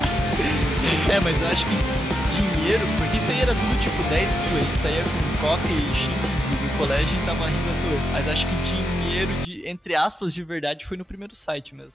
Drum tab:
CC |x-x-x-x-|x-x-x-x-|x-x-x-xx|x-x-x---|
HH |--------|--------|--------|--------|
SD |--o---o-|--o---o-|--o---o-|--o---oo|
BD |oo--oo-o|oo--oo-o|oo--oo-o|-o--oo--|

CC |x-------|--------|--------|--------|
HH |-ooooooo|oooooooo|--------|--------|
SD |--o---o-|--o---o-|--------|--------|
BD |o--oo--o|o--oo--o|--------|--------|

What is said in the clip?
É, mas eu acho que di- dinheiro, porque isso aí era tudo tipo 10 pila, a gente saía com coca e chips do, do colégio e tava rindo à toa. Mas eu acho que dinheiro de, entre aspas, de verdade foi no primeiro site mesmo.